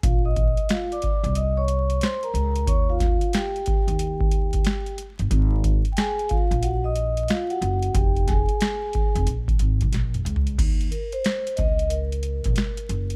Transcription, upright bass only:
X:1
M:4/4
L:1/16
Q:"Swing 16ths" 1/4=91
K:Bbm
V:1 name="Upright bass" clef=bass
B,,,3 z4 C,,4- C,, z2 D,,2 | E,,3 z4 E,,4- E,, z3 =G,,, | A,,,3 z4 B,,,4- B,,, z2 G,,,2 | F,,,3 z4 F,,, B,,,2 A,,, _C,, B,,,2 D,,2 |
E,,2 z4 D,,4- D,, B,,, z2 G,,,2 |]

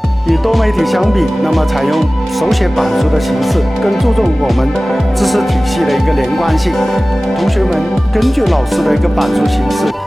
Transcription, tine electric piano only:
X:1
M:4/4
L:1/16
Q:"Swing 16ths" 1/4=121
K:Am
V:1 name="Tine electric piano"
z6 [G,CB] [G,CB]8- [G,CB]- | [G,CB]6 [G,CB] [G,CB]8- [G,CB]- | [G,CB]6 [G,CB] [G,CB]8- [G,CB]- | [G,CB]6 [G,CB] [G,CB]8- [G,CB] |
z6 [G,DB] [G,DB]8- [G,DB] |]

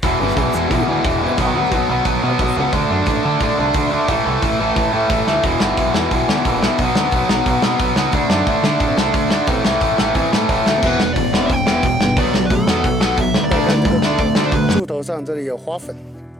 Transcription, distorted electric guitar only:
X:1
M:4/4
L:1/8
Q:1/4=178
K:Em
V:1 name="Distorted electric guitar" clef=bass
[E,,B,,E,] [E,,B,,E,] [E,,B,,E,] [E,,B,,E,] [E,,B,,E,] [E,,B,,E,] [E,,B,,E,] [E,,B,,E,] | [B,,F,B,] [B,,F,B,] [B,,F,B,] [B,,F,B,] [B,,F,B,] [B,,F,B,] [B,,F,B,] [B,,F,B,] | [D,A,D] [D,A,D] [D,A,D] [D,A,D] [D,A,D] [D,A,D] [D,A,D] [D,A,D] | [A,,E,A,] [A,,E,A,] [A,,E,A,] [A,,E,A,] [A,,E,A,] [A,,E,A,] [A,,E,A,] [A,,E,A,] |
[E,,B,,E,] [E,,B,,E,] [E,,B,,E,] [E,,B,,E,] [E,,B,,E,] [E,,B,,E,] [E,,B,,E,] [E,,B,,E,] | [B,,F,B,] [B,,F,B,] [B,,F,B,] [B,,F,B,] [B,,F,B,] [B,,F,B,] [B,,F,B,] [B,,F,B,] | [D,A,D] [D,A,D] [D,A,D] [D,A,D] [D,A,D] [D,A,D] [D,A,D] [D,A,D] | [A,,E,A,] [A,,E,A,] [A,,E,A,] [A,,E,A,] [A,,E,A,] [A,,E,A,] [A,,E,A,] [A,,E,A,] |
[E,,B,,E,] [E,,B,,] [E,,B,,] [E,,B,,E,] [E,,B,,] [E,,B,,E,] [E,,B,,] [E,,B,,] | [B,,F,B,] [B,,F,] [B,,F,] [B,,F,B,] [B,,F,] [B,,F,B,] [B,,F,] [B,,F,] | [D,A,D] [D,A,] [D,A,] [D,A,D] [D,A,] [D,A,D] [D,A,] [D,A,] |]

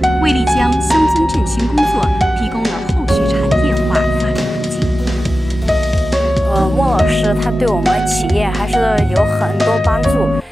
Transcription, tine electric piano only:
X:1
M:4/4
L:1/8
Q:"Swing 16ths" 1/4=69
K:G#m
V:1 name="Tine electric piano"
[E,G,A,CF]2 z4 z [E,G,A,CG] | [D,F,A,B,F]3 z4 [D,F,A,B,D] | [D,G,A,B,F]3 z4 [D,G,A,B,C] |]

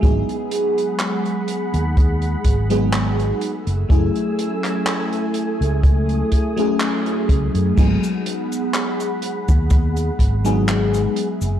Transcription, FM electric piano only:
X:1
M:4/4
L:1/16
Q:"Swing 16ths" 1/4=62
K:G#phr
V:1 name="FM electric piano"
[F,G,B,DG]8- [F,G,B,DG]3 [F,G,B,DG]3 z2 | [F,A,CEG]8- [F,A,CEG]3 [F,A,CEG]4- [F,A,CEG] | [F,G,B,DG]8- [F,G,B,DG]3 [F,G,B,DG]3 z2 |]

